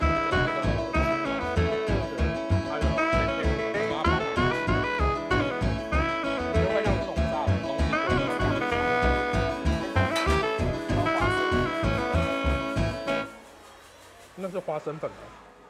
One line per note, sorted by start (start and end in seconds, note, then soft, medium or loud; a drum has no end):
0.01 0.12 D2 medium
0.01 0.16 E3 medium
0.01 0.16 G#3 medium
0.01 0.14 D4 medium
0.01 0.32 E4 loud
0.01 0.14 E4 medium
0.15 0.31 E3 soft
0.15 0.31 G#3 soft
0.15 0.32 D4 medium
0.15 0.31 E4 medium
0.15 muted upright bass stroke medium
0.31 0.43 E1 medium
0.31 0.47 E2 medium
0.31 0.47 B2 medium
0.31 0.48 E3 medium
0.31 0.47 G#3 medium
0.31 0.47 D4 medium
0.31 0.46 E4 medium
0.31 0.47 F#4 loud
0.47 0.62 E3 soft
0.47 0.63 G#3 soft
0.47 0.63 D4 medium
0.47 0.63 E4 medium
0.62 0.73 A1 medium
0.62 0.78 A2 medium
0.62 0.79 E3 medium
0.62 0.79 A3 loud
0.62 0.78 C#4 medium
0.62 0.77 E4 medium
0.78 0.93 A3 soft
0.78 0.94 C#4 medium
0.78 0.94 E4 medium
0.94 1.04 C#2 medium
0.94 1.10 A2 medium
0.94 1.10 E3 medium
0.94 1.10 A3 medium
0.94 1.10 C#4 medium
0.94 1.27 E4 loud
0.94 1.09 E4 medium
1.10 1.25 A3 soft
1.10 1.25 C#4 medium
1.10 1.26 E4 medium
1.10 muted upright bass stroke medium
1.25 1.35 A1 medium
1.25 1.41 E3 medium
1.25 1.41 A3 medium
1.25 1.42 C#4 medium
1.25 1.41 C#4 medium
1.25 1.39 E4 medium
1.40 1.51 E2 medium
1.40 1.55 A3 soft
1.40 1.56 B3 medium
1.40 1.56 C#4 medium
1.40 1.56 E4 medium
1.56 1.66 E2 medium
1.56 1.72 A2 medium
1.56 1.72 E3 medium
1.56 1.72 A3 medium
1.56 1.71 A3 medium
1.56 1.71 C#4 medium
1.56 1.69 E4 medium
1.71 2.02 A3 medium
1.71 1.87 A3 soft
1.71 1.87 C#4 soft
1.71 1.87 E4 medium
1.71 muted upright bass stroke medium
1.87 1.98 A1 loud
1.87 2.03 A2 medium
1.87 2.03 E3 medium
1.87 2.02 A3 medium
1.87 2.01 C#4 loud
1.87 2.01 E4 medium
2.02 2.17 A3 medium
2.02 2.18 C#4 medium
2.02 2.18 E4 medium
2.02 muted upright bass stroke medium
2.18 2.29 D2 medium
2.18 2.34 A2 medium
2.18 2.34 E3 medium
2.18 2.34 A3 loud
2.18 2.34 C#4 medium
2.18 2.33 E4 medium
2.34 2.49 A3 medium
2.34 2.50 C#4 medium
2.34 2.50 E4 medium
2.34 muted upright bass stroke medium
2.49 2.60 F#2 medium
2.49 2.65 E3 medium
2.49 2.66 A3 medium
2.49 2.65 C#4 medium
2.49 2.63 E4 medium
2.65 2.80 A3 medium
2.65 2.81 C#4 medium
2.65 2.81 E4 medium
2.65 muted upright bass stroke medium
2.81 2.91 D2 medium
2.81 2.97 A2 medium
2.81 2.97 E3 medium
2.81 2.97 A3 loud
2.81 2.96 C#4 loud
2.81 2.95 E4 loud
2.96 3.12 A3 soft
2.96 3.12 C#4 medium
2.96 3.12 E4 medium
2.96 3.27 E4 loud
3.12 3.22 A1 loud
3.12 3.28 A2 medium
3.12 3.28 E3 medium
3.12 3.28 A3 medium
3.12 3.27 C#4 medium
3.12 3.26 E4 medium
3.27 3.42 A3 soft
3.27 3.44 C#4 medium
3.27 3.43 C#4 medium
3.27 3.43 E4 medium
3.43 3.53 C#2 medium
3.43 3.59 A2 medium
3.43 3.59 E3 medium
3.43 3.58 A3 medium
3.43 3.59 A3 medium
3.43 3.58 C#4 medium
3.43 3.57 E4 medium
3.58 3.74 A3 medium
3.58 3.73 A3 soft
3.58 3.74 C#4 soft
3.58 3.74 E4 medium
3.58 muted upright bass stroke medium
3.74 3.84 A1 medium
3.74 3.90 E3 medium
3.74 3.89 A3 loud
3.74 3.90 A3 medium
3.74 3.90 C#4 medium
3.74 3.88 E4 medium
3.90 3.99 E2 medium
3.90 4.05 A3 soft
3.90 4.05 C#4 medium
3.90 4.05 E4 medium
4.05 4.15 D#2 medium
4.05 4.21 A2 medium
4.05 4.21 E3 medium
4.05 4.21 A3 medium
4.05 4.20 C#4 medium
4.05 4.19 E4 medium
4.05 4.19 F#4 loud
4.20 4.37 A3 soft
4.20 4.36 C#4 medium
4.20 4.36 E4 medium
4.20 4.35 A4 medium
4.20 muted upright bass stroke medium
4.36 4.46 E1 medium
4.36 4.52 E2 loud
4.36 4.52 B2 medium
4.36 4.52 E3 medium
4.36 4.51 G#3 medium
4.36 4.50 D4 loud
4.36 4.50 E4 loud
4.36 4.53 F#4 loud
4.51 4.66 E3 medium
4.51 4.67 G#3 soft
4.51 4.67 D4 medium
4.51 4.67 E4 medium
4.51 4.67 B4 loud
4.67 4.77 A1 loud
4.67 4.83 E2 medium
4.67 4.83 B2 medium
4.67 4.83 E3 medium
4.67 4.83 G#3 medium
4.67 4.82 D4 medium
4.67 4.82 E4 medium
4.67 4.85 F#4 medium
4.83 4.97 E3 soft
4.83 4.98 G#3 soft
4.83 4.99 D4 soft
4.83 4.99 E4 medium
4.83 5.01 B4 loud
4.83 muted upright bass stroke medium
4.99 5.09 C#2 medium
4.99 5.14 E3 medium
4.99 5.15 G#3 medium
4.99 5.14 D4 medium
4.99 5.14 E4 medium
4.99 5.14 G#4 loud
5.15 5.30 E3 soft
5.15 5.30 G#3 soft
5.15 5.30 D4 soft
5.15 5.30 E4 medium
5.15 muted upright bass stroke medium
5.30 5.40 G#1 medium
5.30 5.46 E2 medium
5.30 5.46 B2 medium
5.30 5.46 E3 medium
5.30 5.45 G#3 medium
5.30 5.44 D4 loud
5.30 5.44 E4 loud
5.30 5.43 F#4 loud
5.41 5.53 C#4 medium
5.41 5.61 E4 medium
5.46 5.60 E3 soft
5.46 5.61 G#3 soft
5.46 5.61 D4 soft
5.51 5.61 B3 medium
5.61 5.71 A1 loud
5.61 5.76 A2 medium
5.61 5.77 E3 medium
5.61 5.77 A3 medium
5.61 5.77 C#4 loud
5.61 5.77 E4 loud
5.78 5.93 A3 medium
5.78 5.93 C#4 medium
5.78 5.93 E4 medium
5.92 6.02 C#2 medium
5.92 6.08 A2 medium
5.92 6.08 E3 medium
5.92 6.08 A3 medium
5.92 6.08 C#4 medium
5.92 6.25 E4 medium
5.92 6.07 E4 medium
6.08 6.23 A3 medium
6.08 6.24 C#4 soft
6.08 6.24 E4 medium
6.08 muted upright bass stroke medium
6.24 6.33 A1 medium
6.24 6.39 E3 medium
6.24 6.39 A3 medium
6.24 6.40 C#4 medium
6.24 6.38 C#4 medium
6.24 6.38 E4 medium
6.39 6.48 E2 medium
6.39 6.54 A3 soft
6.39 6.53 B3 medium
6.39 6.55 C#4 medium
6.39 6.54 E4 medium
6.53 6.64 E2 medium
6.53 6.70 A2 medium
6.53 6.70 E3 medium
6.53 6.69 A3 medium
6.53 6.70 A3 medium
6.53 6.69 C#4 medium
6.53 6.68 E4 medium
6.69 7.00 A3 medium
6.69 6.84 A3 soft
6.69 6.84 C#4 medium
6.69 6.85 E4 soft
6.69 muted upright bass stroke medium
6.84 6.95 A1 loud
6.84 7.00 A2 medium
6.84 7.00 E3 medium
6.84 7.01 A3 loud
6.84 7.01 C#4 medium
6.84 7.00 E4 medium
7.01 7.16 A3 soft
7.01 7.16 C#4 medium
7.01 7.16 E4 medium
7.01 muted upright bass stroke medium
7.16 7.26 D2 medium
7.16 7.32 A2 medium
7.16 7.32 E3 medium
7.16 7.32 A3 medium
7.16 7.31 C#4 loud
7.16 7.31 E4 medium
7.31 7.47 A3 soft
7.31 7.47 C#4 medium
7.31 7.47 E4 medium
7.31 muted upright bass stroke medium
7.47 7.56 F#2 medium
7.47 7.63 E3 medium
7.47 7.63 A3 medium
7.47 7.63 C#4 medium
7.47 7.62 E4 medium
7.63 7.78 A3 medium
7.63 7.78 C#4 medium
7.63 7.79 E4 medium
7.63 muted upright bass stroke medium
7.78 7.88 D2 medium
7.78 7.94 A2 medium
7.78 7.94 E3 medium
7.78 7.94 A3 loud
7.78 7.94 C#4 loud
7.78 7.93 E4 loud
7.93 8.10 A3 soft
7.93 8.10 C#4 medium
7.93 8.09 E4 loud
7.93 8.09 E4 medium
7.93 muted upright bass stroke medium
8.08 8.18 E1 loud
8.08 8.25 E2 medium
8.08 8.25 B2 loud
8.08 8.25 E3 medium
8.08 8.25 G#3 medium
8.08 8.24 D4 loud
8.08 8.23 E4 loud
8.08 8.20 F#4 loud
8.18 8.30 C#4 medium
8.24 8.40 E3 soft
8.24 8.40 G#3 soft
8.24 8.40 D4 medium
8.24 8.40 E4 medium
8.24 muted upright bass stroke medium
8.28 8.39 B3 loud
8.39 8.49 G#1 medium
8.39 8.56 E2 medium
8.39 8.56 B2 medium
8.39 8.55 E3 medium
8.39 8.55 G#3 medium
8.39 8.54 D4 medium
8.39 8.53 E4 medium
8.39 8.53 F#4 medium
8.51 8.60 C#4 medium
8.51 8.71 E4 medium
8.55 8.69 E3 medium
8.55 8.70 G#3 soft
8.55 8.71 D4 medium
8.55 muted upright bass stroke medium
8.61 8.71 B3 loud
8.70 8.81 E1 medium
8.70 8.86 E3 medium
8.70 8.87 G#3 medium
8.70 9.62 B3 loud
8.70 8.86 D4 medium
8.70 8.85 E4 medium
8.86 8.96 B1 medium
8.86 9.01 E3 soft
8.86 9.01 G#3 soft
8.86 9.02 D4 medium
8.86 9.02 E4 medium
9.02 9.12 B1 medium
9.02 9.18 E2 medium
9.02 9.18 B2 medium
9.02 9.18 E3 medium
9.02 9.18 G#3 medium
9.02 9.17 D4 medium
9.02 9.17 E4 medium
9.18 9.33 E3 soft
9.18 9.33 G#3 medium
9.18 9.34 D4 medium
9.18 9.33 E4 medium
9.18 muted upright bass stroke medium
9.33 9.43 A1 medium
9.33 9.49 A2 medium
9.33 9.49 E3 medium
9.33 9.49 A3 loud
9.33 9.49 C#4 medium
9.33 9.48 E4 loud
9.49 9.65 A3 medium
9.49 9.65 C#4 medium
9.49 9.65 E4 medium
9.49 muted upright bass stroke medium
9.65 9.74 D2 medium
9.65 9.80 A2 medium
9.65 9.81 E3 medium
9.65 9.81 A3 medium
9.65 9.80 C#4 medium
9.65 9.79 E4 loud
9.80 9.96 A3 medium
9.80 9.96 C#4 medium
9.80 9.96 E4 medium
9.80 muted upright bass stroke medium
9.95 10.05 F#2 medium
9.95 10.11 E3 medium
9.95 10.12 A3 medium
9.95 10.13 C4 loud
9.95 10.11 C#4 medium
9.95 10.10 E4 medium
10.11 10.26 A3 medium
10.11 10.27 C#4 soft
10.11 10.27 E4 medium
10.11 10.28 E4 medium
10.11 muted upright bass stroke medium
10.26 10.36 D2 medium
10.26 10.43 A2 medium
10.26 10.43 E3 medium
10.26 10.43 A3 medium
10.26 10.43 C#4 medium
10.26 10.41 E4 loud
10.26 10.42 G4 loud
10.42 10.59 A3 soft
10.42 10.59 C#4 medium
10.42 10.58 E4 medium
10.42 10.58 A4 medium
10.58 10.70 E1 loud
10.58 10.74 E2 medium
10.58 10.74 B2 medium
10.58 10.74 E3 medium
10.58 10.74 G#3 medium
10.58 10.72 D4 medium
10.58 10.72 E4 medium
10.73 10.88 E3 soft
10.73 10.88 G#3 medium
10.73 10.89 D4 medium
10.73 10.89 E4 medium
10.73 muted upright bass stroke medium
10.88 11.00 G#1 medium
10.88 11.04 E2 medium
10.88 11.04 B2 medium
10.88 11.05 E3 medium
10.88 11.05 G#3 medium
10.88 11.05 D4 loud
10.88 11.04 E4 medium
11.05 11.19 E3 soft
11.05 11.20 G#3 medium
11.05 11.21 D4 soft
11.05 11.20 E4 soft
11.05 11.20 E4 loud
11.05 muted upright bass stroke medium
11.20 11.31 G#1 medium
11.20 11.36 E3 medium
11.20 11.36 G#3 medium
11.20 11.35 D4 medium
11.20 11.34 E4 medium
11.20 11.68 F#4 loud
11.36 11.51 E3 medium
11.36 11.51 G#3 medium
11.36 11.51 D4 medium
11.36 11.51 E4 medium
11.51 11.62 E1 medium
11.51 11.67 E2 medium
11.51 11.67 B2 medium
11.51 11.67 E3 medium
11.51 11.67 G#3 medium
11.51 11.67 D4 medium
11.51 11.66 E4 loud
11.66 11.83 E3 soft
11.66 11.83 G#3 soft
11.66 11.83 D4 medium
11.66 11.86 E4 medium
11.66 11.82 E4 medium
11.82 11.94 A1 medium
11.82 11.98 A2 medium
11.82 11.99 E3 medium
11.82 11.99 A3 medium
11.82 12.00 C#4 medium
11.82 11.99 C#4 medium
11.82 11.97 E4 medium
11.98 12.13 A3 medium
11.98 12.17 B3 medium
11.98 12.13 C#4 soft
11.98 12.13 E4 medium
11.98 muted upright bass stroke medium
12.13 12.25 E2 medium
12.13 12.29 A2 medium
12.13 12.29 E3 medium
12.13 12.29 A3 medium
12.13 12.29 C#4 medium
12.13 12.75 C#4 loud
12.13 12.28 E4 medium
12.29 12.45 A3 soft
12.29 12.45 C#4 soft
12.29 12.44 E4 medium
12.29 muted upright bass stroke medium
12.44 12.55 C#2 medium
12.44 12.60 E3 medium
12.44 12.61 A3 medium
12.44 12.61 C#4 medium
12.44 12.59 E4 medium
12.60 12.76 A3 soft
12.60 12.76 C#4 soft
12.60 12.76 E4 medium
12.76 12.87 A1 medium
12.76 12.91 A2 medium
12.76 12.92 E3 loud
12.76 12.92 A3 loud
12.76 12.92 C#4 medium
12.76 12.90 E4 loud
12.91 13.07 A3 soft
12.91 13.08 C#4 medium
12.91 13.07 E4 medium
12.91 muted upright bass stroke medium
13.06 13.21 A1 medium
13.06 13.19 A2 medium
13.06 13.20 E3 medium
13.06 13.20 A3 medium
13.06 13.22 C#4 medium
13.06 13.20 C#4 medium
13.06 13.21 E4 medium